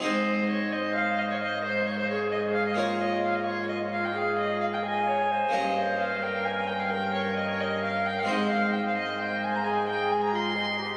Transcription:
<<
  \new Staff \with { instrumentName = "Violin" } { \time 12/8 \key aes \major \tempo 4. = 87 c''4 des''8 ees''8 f''8 ees''16 des''16 ees''8 c''8 des''16 c''16 des''8 ees''8 f''16 ees''16 | des''8 ees''8 f''16 ees''16 des''8 ees''8 f''16 g''16 f''8 ees''8 f''16 g''16 aes''4. | ees''4 f''8 g''8 aes''8 g''16 f''16 g''8 des''8 ees''16 des''16 ees''8 f''8 g''16 f''16 | ees''8 f''8 g''16 f''16 ees''8 g''8 aes''16 bes''16 aes''8 g''8 aes''16 bes''16 c'''4. | }
  \new Staff \with { instrumentName = "Recorder" } { \time 12/8 \key aes \major ees''4. c''2. aes'4. | f'2. aes'4. ees''8 des''8 c''8~ | c''4. bes'4 r8 bes'2. | c''2. aes'4. f'8 ees''8 g'8 | }
  \new Staff \with { instrumentName = "Harpsichord" } { \time 12/8 \key aes \major <c' ees' aes'>1. | <bes des' bes'>1. | <bes des' bes'>1. | <aes c' c''>1. | }
  \new Staff \with { instrumentName = "Harpsichord" } { \clef bass \time 12/8 \key aes \major aes,1.~ | aes,1. | g,1. | aes,1. | }
  \new Staff \with { instrumentName = "Cello" } { \clef bass \time 12/8 \key aes \major aes,1.~ | aes,1. | g,1. | aes,1. | }
>>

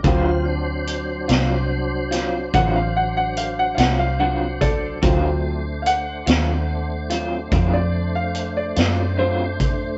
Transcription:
<<
  \new Staff \with { instrumentName = "Grand piano" } { \time 12/8 \key d \phrygian \tempo 4. = 48 << { d'''4 r2 fis''16 eis''16 fis''16 fis''16 eis''16 fis''16 <eis'' fis''>16 eis''16 fis''8 <a' d''>8 | r4 <eis'' fis''>2~ <eis'' fis''>16 d''8 eis''8 d''8. c''4 | } \\ { <fis c' eis'>4. r1 r8 | <fis c' eis'>8 r1 r4. | } >> }
  \new Staff \with { instrumentName = "Tonewheel organ" } { \time 12/8 \key d \phrygian <fis eis' c''>8 <fis d' c''>1~ <fis d' c''>4. | <a d' c''>1. | }
  \new Staff \with { instrumentName = "Clean electric guitar" } { \time 12/8 \key d \phrygian <d fis c' eis'>8 r4 <fis c' eis'>8 r8 <fis c' eis'>8 <d fis c' eis'>8 r4 <fis c' eis'>8 <d fis c' eis'>8 r8 | <d fis c' eis'>8 r4 <fis c' eis'>8 r8 <fis c' eis'>8 <d fis c' eis'>8 r4 <fis c' eis'>8 <d fis c' eis'>8 r8 | }
  \new Staff \with { instrumentName = "Fingered electric bass" } { \clef bass \time 12/8 \key d \phrygian d,4. c,4. a,,4. c,4. | d,4. ees,4. eis,4. fis,4. | }
  \new DrumStaff \with { instrumentName = "Drums" } \drummode { \time 12/8 <hh bd>4 hh8 <hh sn>4 <hh sn>8 <hh bd>4 hh8 <hh sn>4 <hh bd>8 | <hh bd>4 hh8 <hh sn>4 hh8 <hh bd>4 hh8 <hh sn>4 <hh bd>8 | }
>>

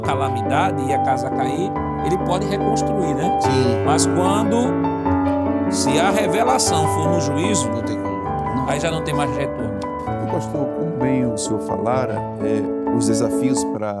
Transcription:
<<
  \new Staff \with { instrumentName = "Grand piano" } { \time 4/4 \key g \major \tempo 4 = 71 b''16 g''16 d''16 g'16 g''16 d''16 g'16 g''16 b''16 g''16 d''16 g'16 g''16 d''16 g'16 g''16 | a''16 cis''16 a'16 g16 a''16 cis''16 a'16 a''16 a''16 d''16 a'16 fis16 a''16 d''16 a'16 a''16 | \key g \lydian g''16 b''16 d''16 b'16 b''16 d''16 b'16 b''16 g''16 b''16 d''16 b'16 b''16 d''16 b'16 b''16 | fis''16 a''16 d''16 a'16 a''16 d''16 a'16 a''16 e''16 a''16 cis''16 a'16 a''16 cis''16 a'16 a''16 | }
  \new Staff \with { instrumentName = "Grand piano" } { \time 4/4 \key g \major g,8 <d b>8 <d b>8 <d b>8 d,8 <d b>8 <d b>8 <d b>8 | g,8 <e cis'>8 <e cis'>8 <e cis'>8 fis,8 <a d'>8 <a d'>8 <a d'>8 | \key g \lydian g,8 <b d'>8 <b d'>8 <b d'>8 d,8 <b d'>8 <b d'>8 <b d'>8 | a,8 <a d'>8 <a d'>8 <a d'>8 a,8 <a cis'>8 <a cis'>8 <a cis'>8 | }
>>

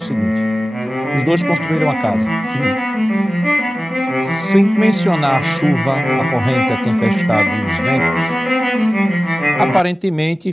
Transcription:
\new Staff \with { instrumentName = "Cello" } { \clef bass \time 3/4 \key a \minor \tempo 4 = 92 a,4 b,16 c16 d16 f16 d'16 e16 c'16 b16 | a,16 e16 b16 c'16 b16 a16 g16 f16 d'16 b16 e16 c'16 | c16 e16 g16 a16 g16 f16 e16 d16 e16 f16 e16 d16 | c16 e16 b16 c'16 b16 a16 g16 f16 d'16 b16 e16 c'16 |
e,16 e16 b16 c'16 b16 a16 g16 f16 e16 d16 c16 b,16 | }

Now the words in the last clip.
seguinte: os dois construíram a casa. Sim. Sem mencionar a chuva, a corrente, a tempestade e os ventos, aparentemente